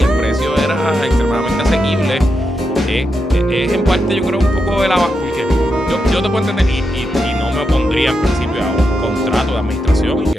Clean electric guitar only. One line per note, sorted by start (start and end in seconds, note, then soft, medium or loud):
0.01 0.35 C3 medium
0.01 0.35 G3 loud
0.38 0.54 C3 medium
0.38 0.54 G3 medium
0.56 0.89 C3 medium
0.56 0.90 A3 medium
0.92 1.09 C3 medium
0.92 1.09 G3 medium
1.10 1.44 C3 medium
1.10 1.44 A#3 medium
1.48 1.63 C3 medium
1.48 1.64 A#3 medium
1.64 1.99 C3 medium
1.64 1.99 A3 medium
2.02 2.18 C3 medium
2.02 2.19 G3 medium
2.21 2.54 F2 medium
2.21 2.54 C3 loud
2.59 2.74 F2 medium
2.59 2.74 C3 medium
2.76 3.09 F2 medium
2.76 3.10 D3 medium
3.12 3.28 F2 medium
3.12 3.29 C3 medium
3.31 3.64 A#2 medium
3.31 3.65 F3 medium
3.68 3.84 A#2 medium
3.68 3.84 G#3 medium
3.85 4.18 A#2 medium
3.85 4.19 G3 medium
4.22 4.38 A#2 medium
4.22 4.38 F3 medium
4.39 4.73 F2 medium
4.39 4.73 C3 medium
4.76 4.92 F2 medium
4.76 4.93 C3 medium
4.93 5.28 F2 medium
4.93 5.28 D3 medium
5.30 5.47 F2 medium
5.30 5.47 C3 medium
5.49 5.83 C3 medium
5.49 5.83 G3 medium
5.86 6.02 C3 medium
5.86 6.02 A#3 medium
6.04 6.37 C3 medium
6.04 6.38 A3 medium
6.41 6.57 C3 medium
6.41 6.57 G3 medium
6.59 6.93 F2 medium
6.59 6.93 C3 medium
6.95 7.12 F2 medium
6.95 7.12 C3 medium
7.14 7.48 F2 medium
7.14 7.48 D3 medium
7.51 7.67 F2 medium
7.51 7.67 C3 medium
7.68 8.02 F2 medium
7.68 8.02 D#3 medium
8.06 8.22 F2 medium
8.06 8.22 D#3 medium
8.24 8.57 F2 medium
8.24 8.58 D3 medium
8.61 8.77 F2 medium
8.61 8.77 C3 medium
8.78 9.11 F2 medium
8.78 9.12 C3 medium
9.15 9.31 F2 medium
9.15 9.31 C3 medium
9.32 9.66 F2 medium
9.32 9.66 D3 medium
9.69 9.85 F2 medium
9.69 9.86 C3 medium
9.87 10.21 F2 medium
9.87 10.21 D#3 medium
10.24 10.33 F2 medium
10.24 10.33 D#3 medium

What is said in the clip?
el precio era extremadamente asequible. Eh, eh, es en parte, yo creo, un poco de la... Porque yo, yo te puedo entender y, y, y, no me opondría en principio a un contrato de administración y que